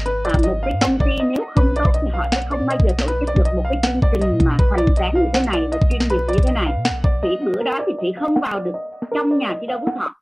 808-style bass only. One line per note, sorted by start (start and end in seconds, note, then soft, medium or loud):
0.00 0.32 G#1 loud
0.34 0.74 G#1 loud
0.72 0.88 G#2 loud
0.86 1.00 G#1 loud
1.00 1.19 G#1 loud
1.57 1.84 B1 loud
1.85 2.62 B1 loud
2.61 2.79 B2 loud
2.80 3.34 B1 loud
3.36 4.00 B1 loud
4.02 4.32 B1 loud
4.31 4.40 B2 loud
4.40 4.58 B2 loud
4.59 4.86 B1 loud
4.87 5.78 B1 loud
5.81 6.36 B1 loud
6.38 6.77 B1 loud
6.76 6.91 B2 loud
6.90 7.03 B1 loud
7.04 7.22 B1 loud